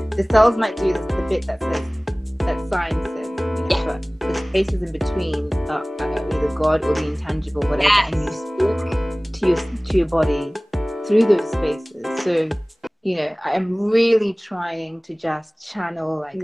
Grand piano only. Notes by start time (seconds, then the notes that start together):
0.30 D4 E4 F#4 A4
0.77 D4 E4 F#4 A4
1.10 C4 E4 G4 C5
1.60 C4 E4 G4 C5
2.40 C4 E4 A4 B4
2.91 C4 E4 A4 B4
3.38 C4 E4 A4 B4
3.70 C4 E4 A4 B4
4.21 C4 E4 A4 B4
5.01 D4 E4 F#4 A4
5.52 D4 E4 F#4 A4
5.99 D4 E4 F#4 A4
6.31 C4 E4 G4 C5
6.82 C4 E4 G4 C5
7.62 C4 E4 A4 B4
8.13 C4 E4 A4 B4
8.60 C4 E4 A4 B4
8.92 C4 E4 A4 B4
9.43 C4 E4 A4 B4
10.22 D4 E4 F#4 A4
10.73 D4 E4 F#4 A4
11.21 D4 E4 F#4 A4
11.53 C4 E4 G4 C5
12.04 C4 E4 G4 C5
12.84 C4 E4 A4 B4